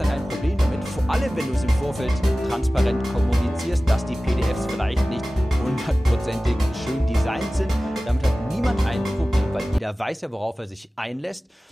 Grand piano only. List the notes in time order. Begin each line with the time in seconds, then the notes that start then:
0.04 G1
0.59 G1
1.13 D2
1.68 A1
1.95 B1
2.23 C2
2.78 C2
3.33 E2
3.87 B1
4.26 A#1
4.42 A1
4.97 C#2
5.51 D2
6.06 A1
6.44 D2
6.60 C#2
7.15 C#2
7.69 D2
8.24 A1
8.63 D2
8.79 G1
9.33 G1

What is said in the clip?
dann ein Problem damit, vor allem wenn du es im Vorfeld transparent kommunizierst, dass die PDFs vielleicht nicht hundertprozentig schön designt sind. Damit hat niemand ein Problem, weil jeder weiß ja, worauf er sich einlässt.